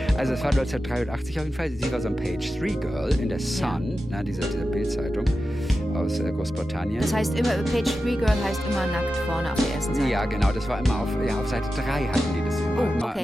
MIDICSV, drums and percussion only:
0, 0, Header, 1, 2, 480
1, 0, Start_track
1, 0, Key_signature, -4, "major"
1, 0, Tempo, 860832
1, 292, Time_signature, 6, 3, 24, 8
1, 7258, End_track
2, 0, Start_track
2, 0, Title_t, "Drums"
2, 49, Note_on_c, 9, 36, 78
2, 51, Note_on_c, 9, 42, 46
2, 105, Note_off_c, 9, 36, 0
2, 106, Note_off_c, 9, 42, 0
2, 288, Note_on_c, 9, 42, 78
2, 290, Note_on_c, 9, 36, 97
2, 344, Note_off_c, 9, 42, 0
2, 346, Note_off_c, 9, 36, 0
2, 534, Note_on_c, 9, 42, 44
2, 589, Note_off_c, 9, 42, 0
2, 771, Note_on_c, 9, 42, 41
2, 827, Note_off_c, 9, 42, 0
2, 1013, Note_on_c, 9, 42, 68
2, 1019, Note_on_c, 9, 37, 100
2, 1069, Note_off_c, 9, 42, 0
2, 1075, Note_off_c, 9, 37, 0
2, 1254, Note_on_c, 9, 42, 38
2, 1310, Note_off_c, 9, 42, 0
2, 1497, Note_on_c, 9, 42, 43
2, 1553, Note_off_c, 9, 42, 0
2, 1734, Note_on_c, 9, 42, 73
2, 1736, Note_on_c, 9, 36, 80
2, 1789, Note_off_c, 9, 42, 0
2, 1791, Note_off_c, 9, 36, 0
2, 1979, Note_on_c, 9, 42, 39
2, 2035, Note_off_c, 9, 42, 0
2, 2216, Note_on_c, 9, 42, 43
2, 2272, Note_off_c, 9, 42, 0
2, 2460, Note_on_c, 9, 42, 76
2, 2467, Note_on_c, 9, 37, 91
2, 2516, Note_off_c, 9, 42, 0
2, 2522, Note_off_c, 9, 37, 0
2, 2700, Note_on_c, 9, 42, 37
2, 2756, Note_off_c, 9, 42, 0
2, 2936, Note_on_c, 9, 36, 76
2, 2940, Note_on_c, 9, 42, 42
2, 2992, Note_off_c, 9, 36, 0
2, 2995, Note_off_c, 9, 42, 0
2, 3178, Note_on_c, 9, 36, 79
2, 3178, Note_on_c, 9, 42, 79
2, 3233, Note_off_c, 9, 42, 0
2, 3234, Note_off_c, 9, 36, 0
2, 3421, Note_on_c, 9, 42, 47
2, 3477, Note_off_c, 9, 42, 0
2, 3659, Note_on_c, 9, 42, 43
2, 3715, Note_off_c, 9, 42, 0
2, 3909, Note_on_c, 9, 38, 45
2, 3964, Note_off_c, 9, 38, 0
2, 4144, Note_on_c, 9, 38, 59
2, 4200, Note_off_c, 9, 38, 0
2, 4268, Note_on_c, 9, 38, 51
2, 4324, Note_off_c, 9, 38, 0
2, 4385, Note_on_c, 9, 38, 81
2, 4440, Note_off_c, 9, 38, 0
2, 4615, Note_on_c, 9, 36, 108
2, 4615, Note_on_c, 9, 49, 96
2, 4616, Note_on_c, 9, 54, 52
2, 4671, Note_off_c, 9, 36, 0
2, 4671, Note_off_c, 9, 49, 0
2, 4671, Note_off_c, 9, 54, 0
2, 4855, Note_on_c, 9, 54, 44
2, 4860, Note_on_c, 9, 42, 52
2, 4910, Note_off_c, 9, 54, 0
2, 4916, Note_off_c, 9, 42, 0
2, 5095, Note_on_c, 9, 42, 53
2, 5150, Note_off_c, 9, 42, 0
2, 5331, Note_on_c, 9, 54, 79
2, 5339, Note_on_c, 9, 42, 92
2, 5345, Note_on_c, 9, 38, 113
2, 5387, Note_off_c, 9, 54, 0
2, 5395, Note_off_c, 9, 42, 0
2, 5401, Note_off_c, 9, 38, 0
2, 5576, Note_on_c, 9, 42, 41
2, 5631, Note_off_c, 9, 42, 0
2, 5810, Note_on_c, 9, 54, 60
2, 5812, Note_on_c, 9, 36, 83
2, 5817, Note_on_c, 9, 42, 51
2, 5866, Note_off_c, 9, 54, 0
2, 5868, Note_off_c, 9, 36, 0
2, 5872, Note_off_c, 9, 42, 0
2, 6052, Note_on_c, 9, 54, 50
2, 6053, Note_on_c, 9, 36, 103
2, 6053, Note_on_c, 9, 42, 90
2, 6108, Note_off_c, 9, 54, 0
2, 6109, Note_off_c, 9, 36, 0
2, 6109, Note_off_c, 9, 42, 0
2, 6291, Note_on_c, 9, 54, 49
2, 6297, Note_on_c, 9, 42, 50
2, 6347, Note_off_c, 9, 54, 0
2, 6353, Note_off_c, 9, 42, 0
2, 6532, Note_on_c, 9, 42, 55
2, 6588, Note_off_c, 9, 42, 0
2, 6766, Note_on_c, 9, 54, 78
2, 6774, Note_on_c, 9, 42, 77
2, 6780, Note_on_c, 9, 38, 107
2, 6822, Note_off_c, 9, 54, 0
2, 6830, Note_off_c, 9, 42, 0
2, 6836, Note_off_c, 9, 38, 0
2, 7013, Note_on_c, 9, 42, 44
2, 7068, Note_off_c, 9, 42, 0
2, 7258, End_track
0, 0, End_of_file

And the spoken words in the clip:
Also es war 1983 auf jeden Fall. Sie war so ein Page-3-Girl in der Sun, ja. ne, dieser, dieser Bildzeitung aus äh, Großbritannien. Das heißt immer, Page-3-Girl heißt immer nackt vorne auf der ersten Seite. Ja, genau. Das war immer auf, ja, auf Seite 3 hatten die das immer. Oh, immer, okay.